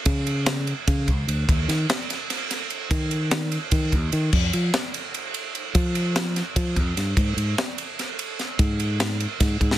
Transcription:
0.06 fingered electric bass C#3, kick, ride
0.27 ride
0.46 snare, ride
0.67 ride
0.87 fingered electric bass C#3, kick, ride
1.07 fingered electric bass C#2, kick, ride
1.27 fingered electric bass D2, ride
1.49 fingered electric bass D#2, kick, ride
1.68 fingered electric bass D#3, snare, ride
1.90 snare, ride
2.10 snare, ride
2.30 snare, ride
2.51 snare, ride
2.70 ride
2.91 fingered electric bass D#3, kick, ride
3.11 ride
3.31 snare, ride
3.52 ride
3.71 fingered electric bass D#3, kick, ride
3.92 fingered electric bass D#2, kick, ride
4.12 fingered electric bass D#3, ride
4.33 fingered electric bass F2, kick, crash
4.53 fingered electric bass F3, ride
4.74 snare, ride
4.94 ride
5.14 ride
5.34 ride
5.55 ride
5.75 fingered electric bass F3, kick, ride
5.95 ride
6.16 snare, ride
6.36 snare, ride
6.56 fingered electric bass F3, kick, ride
6.76 fingered electric bass F2, kick, ride
6.97 fingered electric bass G2, snare, ride
7.17 fingered electric bass G#2, kick, ride
7.37 fingered electric bass G#2, ride
7.58 snare, ride
7.78 ride
7.99 snare, ride
8.19 ride
8.39 snare, ride
8.59 fingered electric bass G#2, kick, ride
8.80 ride
9.00 snare, ride
9.20 ride
9.40 fingered electric bass G#2, kick, snare, ride
9.60 fingered electric bass G#2, kick, ride
9.71 snare

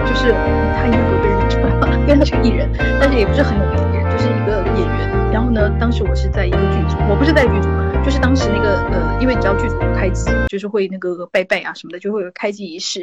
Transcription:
0.00 fingered electric bass G1, upright piano A#3 D4 D#4 G4 A#4, horn section C4 D#4 G4 C5
0.30 horn section A#3 D4 D#4 A#4
0.46 fingered electric bass D#1, upright piano A#3 D4 D#4 G4 C5
0.76 fingered electric bass E1
0.92 fingered electric bass F1, upright piano A#3 C4 D#4 F4 C5, horn section A#3 D#4 A#4
1.22 fingered electric bass G1
1.40 fingered electric bass A1, upright piano A#3 C4 D#4 F4 C5
1.68 fingered electric bass A#1
1.85 fingered electric bass C2, upright piano A#3 C4 D#4 F4 C5
2.32 fingered electric bass A1, upright piano A#3 C4 D#4 F4 A4
2.79 fingered electric bass A#1, upright piano A#2 A#3 D4 A4 C5, horn section C4 F4 A4 C5
3.08 horn section G3 C4 D4 G4
3.26 fingered electric bass D#2, upright piano A#3 D4 A4 C5
3.55 fingered electric bass D2, horn section A3 A4
3.73 fingered electric bass F2, upright piano A#3 D4 A4 D5, horn section A#3 D4 F4 A#4
4.03 horn section C4 F4 A4 C5
4.19 fingered electric bass A2, upright piano A#3 D4 A4 C5
4.48 fingered electric bass F#1, horn section A3 A4
4.65 fingered electric bass G1, upright piano G2 G3 A#3 F4 A4, horn section G3 A#3 D4 G4
5.12 fingered electric bass A#1, upright piano G3 A#3 F4 A4
5.58 fingered electric bass D2, upright piano G3 A#3 F4 G4
5.88 upright piano F4 A#4
6.05 fingered electric bass C2, upright piano G4 C5
6.34 fingered electric bass A#1, upright piano A4 D5
6.52 fingered electric bass D#2, upright piano D#3 G3 D#4 F4 D5, horn section G3 A#3 D4 G4
6.83 horn section A#3 D4 G4 A#4
6.99 fingered electric bass D2, upright piano G3 D#4 F4 F5
7.29 horn section A3 A4
7.46 fingered electric bass E2, upright piano E3 G3 C#4 E4 A#4, horn section G3 A#3 C#4 G4
7.93 fingered electric bass C2, upright piano G3 C#4 E4 A#4, horn section C4 G4 C5
8.22 fingered electric bass E2
8.40 fingered electric bass F1, upright piano A#3 D4 F4 D5, horn section A#3 D4 F4 A#4
8.85 fingered electric bass G1, upright piano A#3 D4 F4 G4, horn section A#3 D4 F4 A#4
9.33 fingered electric bass F1, upright piano A#3 D#4 F4 C5
9.80 fingered electric bass A1, upright piano A#3 D#4 F4 C5
10.27 fingered electric bass A#1, upright piano A#2 A#3 D4 A4 C5, horn section C4 F4 A4 C5

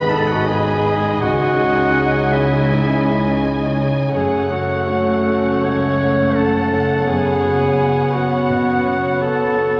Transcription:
Already playing: double bass section G#1, grand piano D#2 G#2 D#4 G#4 B4, cello section G#2, harp G#2 D#3 B3 G#4, viola section G#3, french horn section B3 D#4, clarinet B4, violin section D#5 B5, flute B5
0.09 grand piano D#4 G#4 B4, clarinet A4, flute A5
0.27 flute F#5
0.31 clarinet F#4
0.46 grand piano D#4 G#4 B4, clarinet G#4, flute G#5
0.74 harp B4
0.85 grand piano D#4 G#4 B4
1.21 double bass section C#2, grand piano C#2, cello section C#3, harp C#3, french horn section G#3, clarinet F#4, flute F#5, violin section G#5
1.59 grand piano D#4 G#4 C#5
1.71 harp G#4
1.97 grand piano D#4 G#4 C#5
2.20 harp C#5
2.32 grand piano E4 G#4 C#5, clarinet E4, flute E5
2.44 harp G#4
2.68 grand piano G#2, harp G#3
2.93 harp C#4
3.07 grand piano E4 G#4 C#5
3.18 harp G#4
3.44 grand piano E4 G#4 C#5
3.66 harp C#5
3.81 grand piano D#4 G#4 C#5
3.91 harp G#4
4.12 double bass section F#1, harp F#2, cello section F#2, grand piano F#2, viola section A3, french horn section A3 C#4, clarinet G#4, violin section C#5, flute G#5
4.17 violin section F#5
4.38 harp C#4
4.49 grand piano C#4 A4 C#5, clarinet F#4, flute F#5
4.62 harp A4
4.86 grand piano C#4 A4 C#5, harp C#5
5.11 harp A4
5.26 grand piano C#4 A4 C#5
5.37 harp C#4
5.62 grand piano C#2, harp C#3, clarinet C#5, flute C#6
5.87 harp C#4
6.01 grand piano C#4 A4 C#5
6.12 harp A4
6.35 grand piano C#4 A4, clarinet A4, harp C#5, flute A5
6.73 grand piano C#4 A4 C#5
6.84 harp C#4
7.06 harp F#2, viola section B3, french horn section B3, clarinet G#4, flute G#5
7.11 grand piano F#2
7.31 harp B3
7.45 grand piano B3 F#4 C#5
7.55 harp F#4
7.79 grand piano B3 F#4 C#5, harp B4
8.03 harp C#5
8.13 grand piano B3 F#4 C#5, clarinet F#4, flute F#5
8.27 harp F#4
8.50 grand piano B2, harp C#3
8.75 harp B3
8.87 grand piano B3 F#4 C#5
8.99 harp F#4
9.22 grand piano B3 F#4 C#5, clarinet A4, harp B4, flute A5
9.46 harp C#5
9.57 grand piano B3 F#4 C#5
9.69 harp F#4

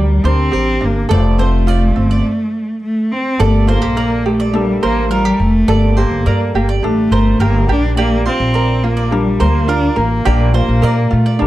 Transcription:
Already playing: upright bass D2, felt piano G3 D4 A#5, cello G3, ukulele D4 G4
0.24 upright bass D2, felt piano G3 D4 A#4, cello C4, ukulele D4, mandolin C5
0.52 upright bass A1, ukulele G4, mandolin A#4
0.81 upright bass G1, ukulele D4
0.85 cello A#3
1.09 upright bass F1, felt piano A3 F4 C5, ukulele A4, mandolin D5
1.14 cello A3
1.38 felt piano A3 F4 C5, ukulele C4, mandolin C5
1.67 ukulele F4, mandolin D5
1.96 upright bass G1, ukulele C4
2.11 mandolin D5
2.83 cello A3
3.12 cello C4
3.39 upright bass G1, felt piano G3 A#3 A4, cello A3, ukulele A4, mandolin D5
3.67 cello A#3, ukulele F4, mandolin C5
3.82 upright bass A#1, ukulele G4
3.97 ukulele A#4, mandolin D5
4.26 cello A3, ukulele G4
4.40 mandolin D5
4.53 felt piano G3 A3 A4, cello G3, ukulele D4
4.61 felt piano A#3
4.83 upright bass A1, cello A#3, ukulele A#4, mandolin C5
5.11 cello G3, ukulele F4, mandolin A#4
5.25 ukulele G4
5.40 upright bass F1, cello A3
5.68 upright bass G1, felt piano G3 A#3 A4, ukulele A4, mandolin D5
5.97 cello A#3, ukulele G4, mandolin C5
6.11 upright bass G1
6.26 upright bass G2, ukulele A#4, mandolin D5
6.55 upright bass G1, cello A#3, ukulele G4
6.69 mandolin D5
6.83 upright bass A1, felt piano G3 D4 A4, cello A3, ukulele D4
7.11 upright bass G1, ukulele A#4, mandolin C5
7.40 upright bass G1, cello A#3, ukulele G4, mandolin A#4
7.67 upright bass A#1, felt piano G3 D4 A#4, cello D4, ukulele G4
7.97 cello A#3, ukulele G4, mandolin D5
8.26 cello C4, ukulele F4, mandolin C5
8.40 upright bass A#1
8.54 ukulele A#4, mandolin D5
8.83 cello A#3, ukulele F4
8.97 mandolin D5
9.11 felt piano G3 D4 A#4, cello G3, ukulele D4
9.40 upright bass D2, cello A#3, ukulele A#4, mandolin C5
9.68 cello D4, ukulele F4, mandolin A#4
9.96 upright bass A1, cello A#3, ukulele A#4
10.24 upright bass A#1, felt piano G3 D4 A#4, ukulele G4, mandolin D5
10.54 cello A#3, ukulele F4, mandolin C5
10.69 upright bass A#1
10.82 upright bass A#2, ukulele A#4, mandolin D5
11.11 upright bass A#2, cello A3, ukulele F4
11.26 mandolin D5
11.39 upright bass A#1, felt piano G3 D4 A#4, cello G3, ukulele D4

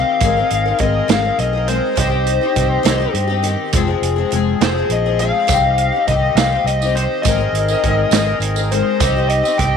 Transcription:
Already playing: twelve-string acoustic guitar D#3 C4 D#4 G4, accordion C4 G4 D#5, lead electric guitar F5
0.20 fingered electric bass G#1, twelve-string acoustic guitar G#3 C4 D#4, accordion G#4 A#4, kick, closed hi-hat
0.24 twelve-string acoustic guitar A#4
0.37 twelve-string acoustic guitar C4 D#4 A#4
0.50 fingered electric bass G#1, closed hi-hat
0.66 twelve-string acoustic guitar C4 D#4 A#4
0.78 fingered electric bass G#1, twelve-string acoustic guitar G#3 C4 D#4, lead electric guitar D#5, kick, closed hi-hat
0.83 twelve-string acoustic guitar A#4
1.08 fingered electric bass G#1, twelve-string acoustic guitar G#3 C4 D#4 A#4, lead electric guitar F5, snare, closed hi-hat
1.22 twelve-string acoustic guitar C4 D#4 A#4
1.39 fingered electric bass B1, lead electric guitar D#5, closed hi-hat
1.53 twelve-string acoustic guitar D#4 A#4
1.57 twelve-string acoustic guitar C4
1.68 twelve-string acoustic guitar G#3 C4 D#4 A#4, lead electric guitar C5, closed hi-hat
1.96 fingered electric bass C2, twelve-string acoustic guitar C3 D#3 C4 D#4 G4, accordion C4 G4 D#5, kick, closed hi-hat
2.00 lead electric guitar C5
2.10 twelve-string acoustic guitar C4 D#4 G4
2.26 closed hi-hat
2.41 twelve-string acoustic guitar C4 D#4 G4
2.56 fingered electric bass C2, twelve-string acoustic guitar D#3 C4 D#4, kick, closed hi-hat
2.60 twelve-string acoustic guitar G4
2.83 fingered electric bass C2, twelve-string acoustic guitar C3 D#3 C4 D#4 G4, snare, closed hi-hat
2.98 twelve-string acoustic guitar C4 D#4 G4
3.14 fingered electric bass G2, closed hi-hat
3.28 twelve-string acoustic guitar C4 D#4 G4
3.43 twelve-string acoustic guitar D#3 C4 D#4, closed hi-hat
3.47 twelve-string acoustic guitar G4
3.72 fingered electric bass F1, twelve-string acoustic guitar F2 C3 F3 G#3 C4, accordion F3 C4 G#4, kick, closed hi-hat
3.77 twelve-string acoustic guitar G#4
3.87 twelve-string acoustic guitar F3 G#3 C4 G#4
4.02 fingered electric bass F1, closed hi-hat
4.16 twelve-string acoustic guitar F3 G#3 C4 G#4
4.30 fingered electric bass F1, twelve-string acoustic guitar F3 G#3 C4 G#4, closed hi-hat
4.61 fingered electric bass F1, twelve-string acoustic guitar F2 C3 F3 G#3 C4 G#4, lead electric guitar C5, snare, closed hi-hat
4.76 twelve-string acoustic guitar F3 G#3 C4 G#4
4.89 fingered electric bass A#1, lead electric guitar D#5, closed hi-hat
5.06 twelve-string acoustic guitar F3 G#3 C4 G#4
5.19 twelve-string acoustic guitar F3 G#3 C4, lead electric guitar F5, closed hi-hat
5.24 twelve-string acoustic guitar G#4
5.47 fingered electric bass C2, twelve-string acoustic guitar C3 D#3 C4 D#4 G4, accordion G4 D#5, kick, closed hi-hat, tambourine
5.63 twelve-string acoustic guitar C4 D#4 G4
5.78 closed hi-hat
5.93 twelve-string acoustic guitar C4 D#4 G4
6.07 fingered electric bass C2, twelve-string acoustic guitar D#3 C4 D#4 G4, lead electric guitar D#5, kick, closed hi-hat
6.35 fingered electric bass C2, twelve-string acoustic guitar C3 D#3 C4, lead electric guitar F5, snare, closed hi-hat, tambourine
6.39 twelve-string acoustic guitar D#4 G4
6.53 twelve-string acoustic guitar C4 D#4 G4
6.64 fingered electric bass C2, lead electric guitar D#5, closed hi-hat, tambourine
6.82 twelve-string acoustic guitar C4 D#4 G4, tambourine
6.95 twelve-string acoustic guitar D#3 C4 D#4 G4, lead electric guitar C5, closed hi-hat
7.22 fingered electric bass G#1, twelve-string acoustic guitar G#3 C4 D#4, lead electric guitar D#5, kick, closed hi-hat, tambourine
7.27 accordion G#4 A#4, twelve-string acoustic guitar A#4
7.38 twelve-string acoustic guitar C4 D#4 A#4
7.52 fingered electric bass G#1, closed hi-hat
7.68 twelve-string acoustic guitar C4 D#4 A#4, tambourine
7.83 fingered electric bass G#1, twelve-string acoustic guitar G#3 C4 D#4, kick, closed hi-hat
7.89 twelve-string acoustic guitar A#4
8.11 fingered electric bass G#1, twelve-string acoustic guitar G#3 C4 D#4, snare, closed hi-hat, tambourine
8.16 twelve-string acoustic guitar A#4
8.26 twelve-string acoustic guitar C4 D#4 A#4
8.40 fingered electric bass G#1, closed hi-hat, tambourine
8.56 twelve-string acoustic guitar C4 D#4 A#4, tambourine
8.71 twelve-string acoustic guitar G#3 C4 D#4 A#4, lead electric guitar C5, closed hi-hat
9.00 fingered electric bass C2, twelve-string acoustic guitar C3 D#3 C4 D#4 G4, accordion C4 G4 D#5, kick, closed hi-hat, tambourine
9.16 twelve-string acoustic guitar C4 D#4 G4
9.29 lead electric guitar D#5, closed hi-hat
9.43 twelve-string acoustic guitar C4 D#4 G4, tambourine
9.58 fingered electric bass C2, twelve-string acoustic guitar D#3 C4 D#4, lead electric guitar G5, kick, closed hi-hat
9.62 twelve-string acoustic guitar G4

